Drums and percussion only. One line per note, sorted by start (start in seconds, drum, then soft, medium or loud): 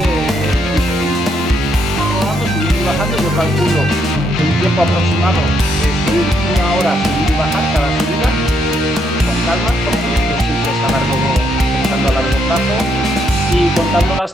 0.05 kick loud
0.29 snare loud
0.29 open hi-hat medium
0.53 kick loud
0.77 kick loud
0.77 open hi-hat medium
1.14 snare soft
1.26 snare loud
1.26 open hi-hat medium
1.50 kick medium
1.74 kick loud
1.74 open hi-hat medium
2.22 snare loud
2.22 open hi-hat medium
2.70 kick loud
2.70 open hi-hat medium
3.18 snare loud
3.18 open hi-hat medium
3.56 snare soft
3.67 snare medium
3.91 snare medium
4.03 snare medium
4.15 high tom medium
4.39 high tom medium
4.51 mid tom medium
4.64 mid tom loud
4.88 mid tom loud
5.00 mid tom medium
5.12 mid tom medium
5.35 floor tom loud
5.48 floor tom medium
5.60 kick loud
5.60 crash loud
5.83 kick medium
5.83 ride medium
6.07 snare loud
6.07 ride loud
6.32 kick medium
6.32 ride medium
6.56 kick loud
6.56 ride loud
6.81 ride medium
7.05 snare loud
7.05 ride medium
7.28 kick loud
7.28 ride medium
7.52 ride loud
7.76 kick loud
7.76 ride medium
8.00 snare loud
8.00 ride medium
8.24 kick medium
8.24 ride medium
8.48 kick medium
8.48 ride loud
8.73 ride medium
8.96 snare loud
8.96 ride loud
9.20 kick loud
9.20 crash loud
9.68 kick loud
9.68 ride medium
9.93 snare loud
9.93 ride loud
10.16 kick medium
10.16 ride medium
10.40 kick medium
10.40 ride loud
10.65 ride medium
10.89 snare loud
10.89 ride medium
11.13 ride medium
11.36 kick loud
11.36 ride loud
11.60 kick loud
11.60 ride medium
11.84 snare loud
11.84 ride loud
12.08 kick loud
12.08 ride medium
12.32 kick medium
12.32 ride loud
12.56 ride medium
12.80 snare loud
12.80 ride loud
13.04 snare medium
13.16 snare loud
13.28 kick loud
13.28 splash medium
13.28 crash loud
13.52 kick medium
13.52 ride medium
13.76 snare loud
13.76 ride loud
14.01 kick medium
14.01 ride medium